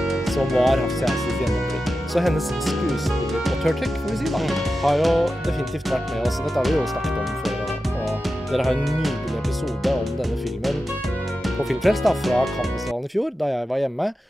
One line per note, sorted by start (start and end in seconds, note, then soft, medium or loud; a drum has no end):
0.00 0.21 F#1 loud
0.00 1.43 E3 medium
0.00 1.44 F#3 medium
0.00 0.17 A#3 medium
0.00 1.44 A#3 medium
0.00 0.17 C#4 medium
0.00 0.64 C#4 medium
0.00 1.44 C#4 medium
0.00 0.17 E4 medium
0.00 0.50 E4 medium
0.00 0.17 F#4 medium
0.00 1.46 F#4 medium
0.00 0.25 A#4 loud
0.00 0.17 C#5 loud
0.10 ride medium
0.26 0.61 G#1 medium
0.26 0.43 A#3 medium
0.26 0.43 C#4 medium
0.26 0.43 E4 medium
0.26 0.43 F#4 medium
0.26 0.43 C#5 medium
0.26 0.49 C#5 loud
0.26 kick loud
0.26 snare loud
0.26 ride medium
0.50 0.62 A#3 medium
0.50 0.62 C#4 medium
0.50 0.62 E4 medium
0.50 1.07 E4 medium
0.50 0.62 F#4 medium
0.50 1.07 A#4 medium
0.50 1.03 C#5 loud
0.50 0.62 E5 medium
0.50 ride medium
0.67 0.86 A#1 medium
0.67 0.96 A#3 medium
0.67 0.96 C#4 medium
0.67 0.97 E4 medium
0.67 0.97 F#4 medium
0.67 0.97 C#5 medium
0.67 kick medium
0.67 ride medium
0.90 1.05 G#1 loud
0.90 ride medium
1.07 1.26 C#2 medium
1.07 1.36 A#3 medium
1.07 1.37 C#4 medium
1.07 1.37 E4 medium
1.07 1.45 E4 medium
1.07 1.37 F#4 medium
1.07 1.45 A#4 medium
1.07 1.37 C#5 medium
1.07 1.45 C#5 medium
1.07 snare loud
1.07 ride medium
1.29 1.44 C2 loud
1.29 snare soft
1.29 ride medium
1.46 1.87 B1 loud
1.46 2.05 B2 medium
1.46 2.24 F#3 medium
1.46 2.24 B3 medium
1.46 2.25 D#4 medium
1.46 1.76 D#4 loud
1.46 2.09 D#4 medium
1.46 1.77 F#4 medium
1.46 2.23 F#4 medium
1.46 1.87 B4 medium
1.46 1.77 B4 loud
1.46 kick loud
1.46 ride medium
1.70 ride medium
1.86 2.26 D#2 medium
1.86 2.02 D#4 medium
1.86 2.02 F#4 medium
1.86 2.08 A#4 medium
1.86 2.03 B4 medium
1.86 kick loud
1.86 snare loud
1.86 ride medium
2.09 2.49 B3 medium
2.09 2.21 D#4 medium
2.09 2.49 D#4 medium
2.09 2.21 F#4 medium
2.09 2.47 G#4 medium
2.09 2.22 B4 medium
2.09 ride medium
2.25 2.46 C#2 loud
2.25 2.84 C#3 medium
2.25 3.05 D#3 medium
2.25 2.55 G#3 medium
2.25 3.05 G#3 medium
2.25 3.05 B3 medium
2.25 2.55 C#4 medium
2.25 3.05 C#4 medium
2.25 2.56 D#4 medium
2.25 2.32 F4 medium
2.25 2.56 F#4 medium
2.25 2.56 B4 medium
2.25 kick medium
2.25 ride medium
2.31 3.05 F#4 medium
2.49 2.67 B1 loud
2.49 3.03 B3 medium
2.49 3.03 D#4 medium
2.49 2.87 G#4 medium
2.49 ride medium
2.66 2.86 D#2 loud
2.66 2.96 G#3 medium
2.66 2.96 C#4 medium
2.66 2.96 D#4 medium
2.66 2.96 F#4 medium
2.66 2.72 A#4 medium
2.66 snare loud
2.66 ride medium
2.71 2.98 B4 medium
2.89 3.04 D2 medium
2.89 3.07 A#4 medium
2.89 snare soft
2.89 ride medium
3.04 3.40 C#2 loud
3.04 3.64 C#3 medium
3.04 3.84 A#3 medium
3.04 3.35 C#4 medium
3.04 3.83 C#4 medium
3.04 3.35 F#4 medium
3.04 3.84 F#4 medium
3.04 3.11 A4 medium
3.04 kick loud
3.04 ride medium
3.09 3.30 C#4 medium
3.09 3.29 G#4 medium
3.09 3.38 A#4 loud
3.29 3.70 C#4 medium
3.29 3.83 F#4 medium
3.29 3.70 A#4 medium
3.29 ride medium
3.45 3.80 D#2 loud
3.45 3.61 C#4 medium
3.45 3.61 F#4 medium
3.45 3.62 C#5 medium
3.45 kick loud
3.45 snare loud
3.45 ride medium
3.68 4.45 G#3 medium
3.68 3.80 C#4 medium
3.68 4.46 C#4 medium
3.68 4.27 F4 medium
3.68 3.80 F#4 medium
3.68 3.81 G#4 medium
3.68 ride soft
3.84 4.05 C#2 loud
3.84 4.44 C#3 medium
3.84 4.63 G#3 medium
3.84 4.63 C#4 medium
3.84 4.15 C#4 medium
3.84 4.64 F4 medium
3.84 4.15 F4 medium
3.84 4.16 G#4 medium
3.84 kick medium
3.84 snare soft
3.84 ride medium
4.08 4.24 A#1 loud
4.08 ride medium
4.25 4.45 G#1 medium
4.25 4.55 C#4 medium
4.25 4.55 F4 medium
4.25 4.55 G#4 medium
4.25 snare medium
4.25 ride medium
4.37 snare medium
4.48 4.63 G1 loud
4.48 5.24 F4 medium
4.48 4.88 A#4 medium
4.48 4.86 C#5 loud
4.48 snare medium
4.48 ride medium
4.56 snare medium
4.65 5.06 F#1 loud
4.65 4.95 C#4 medium
4.65 4.95 F#4 medium
4.65 4.95 A#4 medium
4.65 4.95 F5 medium
4.65 kick loud
4.65 closed hi-hat medium
4.65 crash medium
4.88 5.06 A#4 medium
4.88 closed hi-hat medium
5.04 5.39 G#1 medium
5.04 5.35 C#4 medium
5.04 5.35 F#4 medium
5.04 5.35 A#4 medium
5.04 5.27 A#4 medium
5.04 5.11 F5 medium
5.04 kick loud
5.04 snare loud
5.04 closed hi-hat medium
5.11 5.38 F#5 medium
5.27 5.69 A#3 medium
5.27 5.69 C#4 medium
5.27 5.69 F#4 medium
5.27 closed hi-hat medium
5.44 5.64 A#1 loud
5.44 5.75 C#4 medium
5.44 5.75 F#4 medium
5.44 5.75 A#4 medium
5.44 5.75 D#5 medium
5.44 kick medium
5.44 closed hi-hat medium
5.67 5.83 F#1 medium
5.67 closed hi-hat medium
5.84 6.04 G#1 medium
5.84 6.23 A#3 medium
5.84 6.14 C#4 medium
5.84 6.22 C#4 medium
5.84 6.15 F#4 medium
5.84 6.23 F#4 medium
5.84 6.15 A#4 medium
5.84 5.91 D#5 medium
5.84 snare medium
5.84 closed hi-hat loud
5.90 6.17 F5 medium
6.07 6.27 B1 medium
6.07 snare soft
6.07 closed hi-hat medium
6.24 6.59 G1 loud
6.24 6.84 G2 medium
6.24 6.64 A#3 medium
6.24 6.64 C#4 medium
6.24 6.55 C#4 medium
6.24 6.65 F4 medium
6.24 6.55 G4 medium
6.24 6.55 A#4 medium
6.24 6.55 D#5 medium
6.24 kick loud
6.24 closed hi-hat medium
6.49 closed hi-hat medium
6.64 6.99 A#1 loud
6.64 7.41 A#3 medium
6.64 6.94 C#4 medium
6.64 7.41 C#4 medium
6.64 6.94 G4 medium
6.64 7.45 G4 medium
6.64 6.95 A#4 medium
6.64 6.95 D#5 medium
6.64 kick loud
6.64 snare loud
6.64 closed hi-hat medium
6.88 closed hi-hat medium
7.04 7.24 D#2 medium
7.04 7.35 C#4 medium
7.04 7.11 F4 medium
7.04 7.35 A#4 medium
7.04 7.35 D#5 medium
7.04 kick medium
7.04 closed hi-hat medium
7.10 7.37 G4 medium
7.27 7.42 B1 loud
7.27 closed hi-hat medium
7.45 7.64 A#1 medium
7.45 7.74 C#4 medium
7.45 7.74 G4 medium
7.45 7.66 G4 medium
7.45 7.75 A#4 medium
7.45 7.75 D#5 medium
7.45 snare medium
7.45 closed hi-hat medium
7.67 7.82 A1 medium
7.67 7.76 G4 medium
7.67 snare soft
7.67 closed hi-hat medium
7.85 8.19 G#1 loud
7.85 8.44 G#2 medium
7.85 8.61 B3 medium
7.85 8.14 B3 medium
7.85 8.60 D#4 medium
7.85 8.15 F#4 medium
7.85 8.44 G#4 medium
7.85 8.15 G#4 medium
7.85 8.15 D#5 medium
7.85 kick loud
7.85 closed hi-hat medium
8.07 closed hi-hat medium
8.24 8.59 F#1 medium
8.24 8.54 B3 medium
8.24 8.54 F#4 medium
8.24 8.55 G#4 medium
8.24 8.55 D#5 medium
8.24 kick loud
8.24 snare loud
8.24 closed hi-hat medium
8.47 8.65 A#4 medium
8.47 closed hi-hat medium
8.64 8.83 A#1 medium
8.64 8.94 B3 medium
8.64 9.40 D#4 medium
8.64 9.40 F#4 medium
8.64 8.94 F#4 medium
8.64 8.95 G#4 medium
8.64 9.05 B4 medium
8.64 8.95 D#5 medium
8.64 kick medium
8.64 closed hi-hat medium
8.87 9.02 B1 loud
8.87 closed hi-hat medium
9.05 9.24 G#1 medium
9.05 9.34 B3 medium
9.05 9.34 F#4 medium
9.05 9.35 G#4 medium
9.05 9.27 C#5 medium
9.05 9.35 D#5 medium
9.05 snare loud
9.05 closed hi-hat loud
9.27 9.42 D2 medium
9.27 10.03 F4 medium
9.27 10.03 G#4 medium
9.27 10.07 B4 medium
9.27 snare soft
9.27 closed hi-hat medium
9.44 9.78 C#2 loud
9.44 10.03 C#3 medium
9.44 9.74 B3 medium
9.44 9.74 F4 medium
9.44 9.75 G#4 medium
9.44 9.51 B4 medium
9.44 kick loud
9.44 closed hi-hat medium
9.50 9.77 C#5 medium
9.68 closed hi-hat medium
9.84 10.19 D#2 medium
9.84 10.14 B3 medium
9.84 10.14 F4 medium
9.84 10.15 G#4 medium
9.84 10.15 C#5 loud
9.84 kick loud
9.84 snare loud
9.84 closed hi-hat medium
10.06 closed hi-hat medium
10.24 10.47 C#2 medium
10.24 10.54 B3 medium
10.24 10.54 F4 medium
10.24 10.55 G#4 medium
10.24 10.55 A#4 medium
10.24 kick medium
10.24 snare soft
10.24 closed hi-hat medium
10.47 10.62 B1 loud
10.47 closed hi-hat medium
10.64 10.83 A#1 medium
10.64 10.94 B3 medium
10.64 10.94 F4 medium
10.64 10.94 G#4 medium
10.64 10.95 B4 medium
10.64 snare medium
10.64 closed hi-hat medium
10.87 11.02 G1 medium
10.87 11.04 C#5 medium
10.87 snare soft
10.87 closed hi-hat medium
11.03 11.38 F#1 loud
11.03 11.82 F#3 medium
11.03 11.34 A#3 medium
11.03 11.81 C#4 medium
11.03 11.82 F4 medium
11.03 11.34 F4 medium
11.03 11.44 F4 medium
11.03 11.34 F#4 medium
11.03 11.82 A#4 medium
11.03 11.28 B4 medium
11.03 11.34 C#5 medium
11.03 kick loud
11.03 closed hi-hat medium
11.28 11.44 A#4 medium
11.28 closed hi-hat medium
11.44 11.78 A#1 medium
11.44 11.73 A#3 medium
11.44 11.82 C#4 medium
11.44 11.74 F4 medium
11.44 11.82 F4 medium
11.44 11.74 F#4 medium
11.44 11.82 A#4 medium
11.44 11.74 A#4 medium
11.44 kick loud
11.44 snare loud
11.44 closed hi-hat medium
11.67 closed hi-hat medium
11.82 12.03 C#2 medium
11.82 12.21 C#3 medium
11.82 12.23 G#3 medium
11.82 12.13 B3 medium
11.82 12.22 B3 medium
11.82 12.23 C#4 medium
11.82 12.23 E4 medium
11.82 12.13 E4 medium
11.82 12.22 E4 medium
11.82 12.13 G#4 medium
11.82 12.23 B4 medium
11.82 11.90 C5 medium
11.82 kick medium
11.82 closed hi-hat medium
11.87 12.25 G#4 medium
11.87 12.16 C#5 medium
12.06 12.22 C#2 loud
12.06 closed hi-hat medium
12.23 12.62 F#3 medium
12.23 12.64 A#3 medium
12.23 12.53 A#3 medium
12.23 12.64 E4 medium
12.23 12.62 E4 medium
12.23 12.29 F#4 medium
12.23 12.54 F#4 medium
12.23 12.54 G#4 medium
12.23 12.62 A#4 medium
12.23 12.65 C#5 medium
12.23 12.30 D#5 medium
12.23 snare loud
12.23 closed hi-hat loud
12.28 12.66 G#4 medium
12.28 12.56 E5 medium
12.46 12.62 G#1 medium
12.46 snare soft
12.46 closed hi-hat medium
12.63 12.91 B1 loud
12.63 12.91 B2 medium
12.63 12.91 F#3 medium
12.63 12.91 B3 medium
12.63 12.91 D#4 soft
12.63 12.91 D#4 medium
12.63 12.91 F#4 medium
12.63 12.91 A#4 medium
12.63 12.91 D#5 medium
12.63 kick medium
12.63 closed hi-hat medium
12.67 12.91 B4 medium
12.87 closed hi-hat medium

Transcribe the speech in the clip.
som var Hafsi Hersis gjennombrudd. Så hennes skuespiller og tørrtrekk, får vi si, da, mm. har jo definitivt vært med oss. Dette har vi jo snakket om før, og, og dere har en nydelig episode om denne filmen på Filmfrelst da, fra Cannes-festivalen i fjor, da jeg var hjemme.